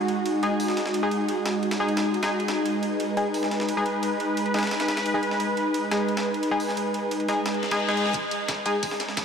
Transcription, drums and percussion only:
0.08 ride medium
0.26 ride medium
0.43 ride medium
0.60 open hi-hat medium
0.68 snare soft
0.77 snare medium
0.77 ride medium
0.86 snare medium
0.94 ride medium
1.11 ride medium
1.28 ride medium
1.46 snare loud
1.46 ride medium
1.63 ride medium
1.71 snare loud
1.71 ride medium
1.89 ride medium
1.97 snare loud
1.97 ride medium
2.14 ride medium
2.23 snare loud
2.23 ride medium
2.40 ride medium
2.48 snare loud
2.48 ride medium
2.66 ride medium
2.83 ride medium
3.00 ride medium
3.17 ride medium
3.34 open hi-hat medium
3.43 snare soft
3.51 snare medium
3.51 ride medium
3.60 snare medium
3.69 ride medium
3.86 ride medium
4.03 ride medium
4.20 ride medium
4.37 ride medium
4.46 ride soft
4.54 snare medium
4.54 ride medium
4.58 snare medium
4.58 ride medium
4.63 snare medium
4.63 ride medium
4.67 snare medium
4.67 ride medium
4.71 snare loud
4.71 ride medium
4.80 snare loud
4.80 ride medium
4.88 snare loud
4.88 ride medium
4.97 snare loud
4.97 ride medium
5.06 ride medium
5.23 ride medium
5.31 snare soft
5.40 ride medium
5.57 ride medium
5.74 ride medium
5.91 snare loud
5.91 ride medium
6.09 ride medium
6.17 snare loud
6.17 ride medium
6.34 ride medium
6.43 ride medium
6.60 open hi-hat medium
6.69 snare soft
6.77 ride medium
6.94 ride medium
7.11 ride medium
7.20 ride soft
7.29 snare medium
7.29 ride medium
7.46 snare loud
7.46 ride medium
7.54 ride soft
7.63 snare soft
7.63 ride medium
7.71 snare loud
7.71 ride medium
7.80 ride soft
7.89 snare soft
7.89 ride medium
7.97 ride medium
8.06 snare soft
8.14 kick loud
8.14 closed hi-hat loud
8.14 ride medium
8.31 closed hi-hat medium
8.31 ride medium
8.48 kick medium
8.48 snare loud
8.48 closed hi-hat medium
8.48 ride medium
8.66 closed hi-hat medium
8.66 ride medium
8.83 kick loud
8.83 closed hi-hat medium
8.83 open hi-hat medium
8.91 snare soft
9.00 snare medium
9.00 closed hi-hat medium
9.00 ride medium
9.09 snare medium
9.17 kick medium
9.17 snare loud
9.17 closed hi-hat loud
9.17 ride medium

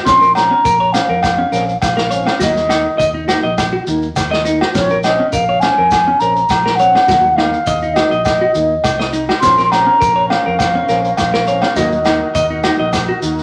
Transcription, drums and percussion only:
0.07 kick medium
0.07 snare medium
0.07 shekere medium
0.22 shekere soft
0.35 snare medium
0.35 low agogo medium
0.35 shekere medium
0.65 kick medium
0.65 shekere loud
0.94 snare medium
0.94 low agogo medium
0.94 shekere medium
1.23 kick medium
1.23 snare medium
1.23 low agogo medium
1.23 shekere medium
1.53 snare soft
1.53 shekere medium
1.69 shekere soft
1.82 kick medium
1.82 snare medium
1.82 low agogo medium
1.82 shekere medium
1.98 snare medium
2.11 shekere medium
2.27 snare medium
2.27 low agogo medium
2.40 kick medium
2.40 snare medium
2.40 shekere loud
2.56 snare soft
2.56 shekere soft
2.70 snare medium
2.70 low agogo medium
2.70 shekere medium
2.99 kick medium
2.99 shekere loud
3.29 snare medium
3.29 low agogo medium
3.29 shekere medium
3.58 kick medium
3.58 snare medium
3.58 low agogo medium
3.58 shekere medium
3.87 shekere medium
4.02 shekere soft
4.16 kick medium
4.16 snare medium
4.16 low agogo medium
4.16 shekere medium
4.33 snare medium
4.45 shekere medium
4.61 snare medium
4.61 low agogo medium
4.75 kick medium
4.75 snare medium
4.75 shekere medium
4.90 shekere soft
5.03 snare medium
5.03 low agogo medium
5.03 shekere medium
5.33 kick medium
5.33 shekere medium
5.62 snare medium
5.62 low agogo medium
5.62 shekere medium
5.91 kick medium
5.91 snare medium
5.91 low agogo medium
5.91 shekere medium
6.20 shekere medium
6.36 shekere soft
6.49 kick medium
6.49 snare medium
6.49 low agogo medium
6.49 shekere medium
6.66 snare medium
6.79 shekere medium
6.95 snare medium
6.95 low agogo medium
7.08 kick medium
7.08 snare medium
7.08 shekere medium
7.38 snare medium
7.38 low agogo medium
7.53 shekere soft
7.66 kick medium
7.66 shekere medium
7.82 shekere soft
7.96 snare medium
7.96 low agogo medium
7.96 shekere medium
8.11 shekere soft
8.25 kick medium
8.25 snare medium
8.25 low agogo medium
8.25 shekere medium
8.55 shekere medium
8.84 kick medium
8.84 snare medium
8.84 low agogo medium
8.84 shekere medium
9.00 snare medium
9.00 shekere soft
9.13 shekere medium
9.29 snare medium
9.29 low agogo medium
9.42 kick medium
9.42 snare medium
9.42 shekere medium
9.58 snare soft
9.58 shekere soft
9.72 snare medium
9.72 low agogo medium
9.72 shekere medium
10.01 kick medium
10.01 shekere medium
10.30 snare medium
10.30 low agogo medium
10.59 kick medium
10.59 snare medium
10.59 low agogo medium
10.59 shekere medium
10.89 snare soft
10.89 shekere medium
11.04 shekere soft
11.17 kick medium
11.17 snare medium
11.17 low agogo medium
11.17 shekere medium
11.33 snare medium
11.47 shekere medium
11.62 snare medium
11.62 low agogo medium
11.76 kick medium
11.76 snare medium
11.76 shekere medium
11.92 shekere soft
12.05 snare medium
12.05 low agogo medium
12.05 shekere medium
12.35 kick medium
12.35 shekere medium
12.64 snare medium
12.64 low agogo medium
12.64 shekere medium
12.93 kick medium
12.93 snare medium
12.93 low agogo medium
12.93 shekere medium
13.22 shekere medium
13.39 shekere soft

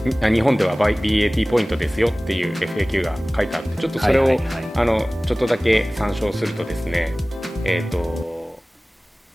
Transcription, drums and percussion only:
0.11 kick loud
0.11 closed hi-hat loud
0.23 closed hi-hat medium
0.36 closed hi-hat medium
0.48 closed hi-hat medium
0.60 snare medium
0.60 clap loud
0.60 closed hi-hat medium
0.72 closed hi-hat medium
0.84 kick loud
0.84 closed hi-hat medium
0.97 closed hi-hat medium
1.09 kick medium
1.09 closed hi-hat loud
1.21 closed hi-hat medium
1.33 kick loud
1.33 closed hi-hat medium
1.46 closed hi-hat medium
1.58 snare medium
1.58 clap loud
1.58 closed hi-hat loud
1.70 closed hi-hat medium
1.82 kick medium
1.82 closed hi-hat medium
1.95 closed hi-hat medium
2.07 kick loud
2.07 closed hi-hat loud
2.19 closed hi-hat medium
2.31 closed hi-hat medium
2.43 closed hi-hat medium
2.55 snare medium
2.55 clap loud
2.55 closed hi-hat medium
2.67 closed hi-hat medium
2.79 kick loud
2.79 closed hi-hat medium
2.92 closed hi-hat medium
3.04 kick medium
3.04 closed hi-hat medium
3.16 closed hi-hat medium
3.29 kick loud
3.29 closed hi-hat medium
3.41 closed hi-hat medium
3.53 snare medium
3.53 clap loud
3.53 closed hi-hat loud
3.65 closed hi-hat medium
3.78 closed hi-hat medium
3.90 closed hi-hat medium
4.02 kick loud
4.02 closed hi-hat loud
4.14 closed hi-hat medium
4.26 closed hi-hat medium
4.38 kick loud
4.38 closed hi-hat medium
4.51 snare medium
4.51 clap loud
4.51 closed hi-hat medium
4.63 closed hi-hat medium
4.75 kick loud
4.75 closed hi-hat medium
4.87 closed hi-hat medium
4.99 kick medium
4.99 closed hi-hat medium
5.11 closed hi-hat medium
5.24 kick loud
5.24 closed hi-hat medium
5.36 closed hi-hat soft
5.48 snare medium
5.48 clap loud
5.48 closed hi-hat loud
5.60 closed hi-hat medium
5.73 open hi-hat medium
5.85 closed hi-hat medium
5.97 closed hi-hat loud
6.09 closed hi-hat medium
6.21 closed hi-hat medium
6.34 closed hi-hat medium
6.46 snare loud
6.46 clap loud
6.46 closed hi-hat medium
6.58 closed hi-hat medium
6.70 closed hi-hat medium
6.82 closed hi-hat medium
6.94 kick medium
6.94 closed hi-hat loud
7.07 closed hi-hat medium
7.19 kick loud
7.19 closed hi-hat medium
7.31 closed hi-hat medium
7.43 snare medium
7.43 clap loud
7.43 closed hi-hat loud
7.55 closed hi-hat medium
7.68 closed hi-hat medium
7.80 closed hi-hat medium
7.92 kick loud
7.92 closed hi-hat loud
8.04 closed hi-hat medium
8.16 closed hi-hat medium

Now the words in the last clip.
に日本では BAT ポイントですよっていう FAQ が書いてあってちょっとそれを、あのちょっとだけ参照するとですねえっ、と